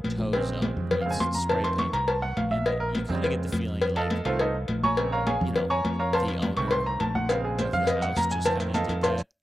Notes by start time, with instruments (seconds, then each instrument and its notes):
0.04 fingered electric bass A#1, cowbell, high conga
0.18 high conga
0.33 upright piano C#3 G#3 C4, cowbell
0.48 high conga
0.62 cowbell, high conga
0.76 fingered electric bass F2, high conga, low conga
0.91 cowbell, high conga, low conga
1.01 upright piano F5
1.06 upright piano C#3 G#3 C4, high conga
1.11 upright piano G#5
1.20 fingered electric bass F2, upright piano C6, cowbell, high conga
1.35 upright piano A#5, high conga
1.49 upright piano D#3 A3 C4 A5, cowbell, high conga
1.64 upright piano C6, cowbell, high conga
1.78 upright piano C#6, cowbell, high conga
1.93 fingered electric bass C2, upright piano A#5, cowbell, high conga
2.08 upright piano A5, cowbell, high conga
2.22 upright piano F#5, high conga
2.37 fingered electric bass A#1, upright piano F5, cowbell, high conga
2.51 upright piano E5, high conga
2.66 upright piano D#5, cowbell
2.80 upright piano A#4, high conga
2.95 cowbell, high conga
3.09 fingered electric bass F2, upright piano C#3 G#3 C4, high conga, low conga
3.24 cowbell, high conga
3.38 high conga
3.52 fingered electric bass F2, cowbell, high conga
3.67 high conga
3.82 cowbell, high conga
3.96 upright piano A4 D#5 F5 A5, cowbell, high conga
4.10 cowbell, high conga
4.25 fingered electric bass C2, upright piano D#3 A3 C4 F4 A4 C5 F5, cowbell, high conga
4.39 upright piano D#4 A4 C5 D#5, cowbell, high conga
4.55 high conga
4.68 fingered electric bass A#1, cowbell, high conga
4.83 upright piano C#5 G#5 A#5 C#6, high conga
4.97 upright piano C#3 G#3 C4, cowbell
5.12 upright piano A#4 C#5 F5 A#5, high conga
5.27 upright piano G#4 C#5 F5 G#5, cowbell, high conga
5.41 fingered electric bass F2, high conga, low conga
5.56 cowbell, high conga, low conga
5.70 upright piano C#5 G#5 A#5 C#6, high conga
5.85 fingered electric bass F2, cowbell, high conga
5.99 upright piano A#4 C#5 F5 A#5, high conga
6.13 upright piano C5 F5 A5 C6, cowbell, high conga
6.28 cowbell, high conga
6.42 cowbell, high conga
6.57 fingered electric bass C2, upright piano D#3 A3 C4 C#6, cowbell
6.68 upright piano B5, cowbell
6.72 upright piano C6, high conga
6.86 upright piano A#5, high conga
7.00 fingered electric bass A#1, upright piano A5, cowbell, high conga
7.15 upright piano F#5, high conga
7.29 upright piano C#3 G#3 C4 F5, cowbell, maracas
7.44 upright piano G#4, high conga
7.59 upright piano C5, cowbell, high conga, maracas
7.73 fingered electric bass F2, upright piano F5, high conga, low conga, maracas
7.87 upright piano D#5, cowbell, high conga, maracas
8.02 upright piano F#5, high conga, maracas
8.16 fingered electric bass F2, upright piano A#5, cowbell, high conga, maracas
8.31 upright piano G#5, high conga, maracas
8.45 upright piano D#3 A3 C4 A5, cowbell, high conga, maracas
8.60 cowbell, high conga, maracas
8.74 upright piano A4 D#5 F5 A5, cowbell, high conga, maracas
8.89 fingered electric bass F2, cowbell, high conga, maracas
9.03 upright piano C5 F5 A5 C6, cowbell, high conga, maracas
9.17 high conga, maracas